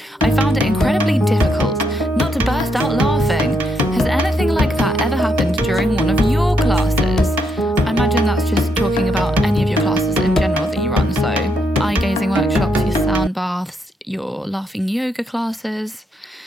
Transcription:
0.21 G#1 D#3 D#4, high bongo, high conga, high timbale
0.41 high bongo, high conga, high timbale
0.61 F#3 F#4, high bongo, high conga, high timbale, low timbale
0.81 G#2 D#4 D#5, high bongo, high conga
1.00 high bongo, high conga, high timbale
1.20 G#3 G#4, high conga
1.40 D#2 D#4 D#5, high bongo, low bongo, high conga, high timbale, low timbale
1.60 G#3 G#4, high bongo, high conga, high timbale
1.80 high bongo, high conga, high timbale
2.00 D#4 D#5, high bongo, high conga
2.20 high bongo, high conga, high timbale, low timbale
2.40 A#1 A#3 A#4, high bongo, high conga, high timbale
2.60 high bongo, high conga
2.80 D#3 D#4, high conga, high timbale
2.99 G#1 G#3 G#4, high bongo, low bongo, high conga, high timbale, low timbale
3.20 high bongo, high conga
3.40 D#3 D#4, high bongo, high conga, high timbale
3.60 high bongo, high conga, high timbale
3.79 F#3 F#4, high bongo, high conga, high timbale, low timbale
3.99 D#2 D#4 D#5, high bongo, high conga
4.19 high bongo, high conga, high timbale
4.39 G#3 G#4, high conga
4.59 D#2 D#4 D#5, high bongo, low bongo, high conga, high timbale, low timbale
4.79 G#3 G#4, high bongo, high conga, high timbale
4.99 high bongo, high conga, high timbale
5.19 D#4 D#5, high bongo, high conga
5.38 high bongo, high conga, high timbale, low timbale
5.58 A#1 A#3 A#4, high bongo, high conga, high timbale
5.78 high bongo, high conga
5.98 D#3 D#4, high conga, high timbale
6.18 G#1 G#3 G#4, high bongo, low bongo, high conga, high timbale, low timbale
6.39 high bongo
6.58 D#3 D#4, high bongo, high conga, high timbale
6.78 high bongo, high conga, high timbale
6.98 F#3 F#4, high bongo, high conga, high timbale, low timbale
7.17 D#2 D#4 D#5, high bongo, high conga
7.37 high bongo, high conga, high timbale
7.57 G#3 G#4, high conga
7.77 D#2 D#4 D#5, high bongo, low bongo, high conga, high timbale, low timbale
7.97 G#3 G#4, high bongo, high conga, high timbale
8.17 high bongo, high conga, high timbale
8.37 D#4 D#5, high bongo, high conga
8.57 high bongo, high conga, high timbale, low timbale
8.77 A#1 A#3 A#4, high bongo, high conga, high timbale
8.97 high bongo, high conga
9.17 D#3 D#4, high conga, high timbale
9.36 G#1 G#3 G#4, high bongo, low bongo, high conga, high timbale, low timbale
9.56 high bongo, high conga
9.76 D#3 D#4, high bongo, high conga, high timbale
9.97 high bongo, high conga, high timbale
10.16 F#3 F#4, high bongo, high conga, high timbale, low timbale
10.36 D#2 D#4 D#5, high bongo, high conga
10.56 high bongo, high conga, high timbale
10.76 G#3 G#4, high conga
10.96 D#2 D#4 D#5, high bongo, low bongo, high conga, high timbale, low timbale
11.16 G#3 G#4, high bongo, high conga, high timbale
11.36 high bongo, high conga, high timbale
11.56 D#4 D#5, high bongo, high conga
11.76 high bongo, high conga, high timbale, low timbale
11.96 D#2 A#3 A#4, high bongo, high conga, high timbale
12.16 high bongo, high conga
12.35 D#3 D#4, high conga, high timbale
12.55 G#1 G#3 G#4, high bongo, low bongo, high conga, low timbale
12.75 high bongo, high conga, low timbale
12.95 D#3 D#4, high bongo, high conga, high timbale
13.15 high bongo, high conga, high timbale

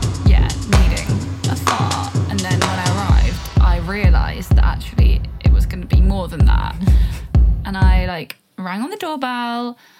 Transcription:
0.02 mid tom, open hi-hat, shaker
0.15 shaker
0.26 kick, shaker
0.38 mid tom
0.50 open hi-hat, shaker
0.62 shaker
0.73 kick, clap, mid tom, shaker
0.97 open hi-hat, shaker
1.09 mid tom, shaker
1.20 shaker
1.44 mid tom, open hi-hat, shaker
1.56 shaker
1.68 clap, shaker
1.80 mid tom
1.91 clap, open hi-hat, shaker
2.03 shaker
2.15 mid tom, shaker
2.39 open hi-hat, shaker
2.51 mid tom, open hi-hat, shaker
2.62 clap, shaker
2.86 mid tom, open hi-hat, shaker
2.98 shaker
3.10 kick, crash
3.57 kick
4.04 kick
4.51 kick
4.99 kick
5.46 kick
5.93 kick
6.40 kick
6.87 kick
7.35 kick
7.82 kick

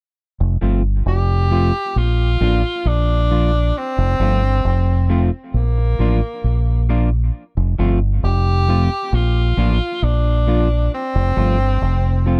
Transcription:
0.40 F1
0.61 G1 F3 A3 C4 F4
1.06 F1 G4
1.51 F3 A3 C4 F4
1.96 A#1 F4
2.41 A1 F3 A#3 D4 F4
2.85 A#1 D4
3.31 F3 A#3 D4 F4
3.78 C4
3.98 F1
4.19 G1 F3 A3 C4 F4
4.65 F1
5.09 F3 A3 C4 F4
5.54 A#1 A#3
5.78 muted clean electric guitar stroke
5.99 A1 F3 A#3 D4 F4
6.44 A#1
6.89 F3 A#3 D4 F4
7.57 F1
7.79 G1 F3 A3 C4 F4
8.23 F1 G4
8.68 F3 A3 C4 F4
9.13 A#1 F4
9.57 A1 F3 A#3 D4 F4
10.02 A#1 D4
10.47 F3 A#3 D4 F4
10.94 C4
11.15 F1
11.36 G1 F3 A3 C4 F4
11.81 F1
12.26 F3 A3 C4 F4

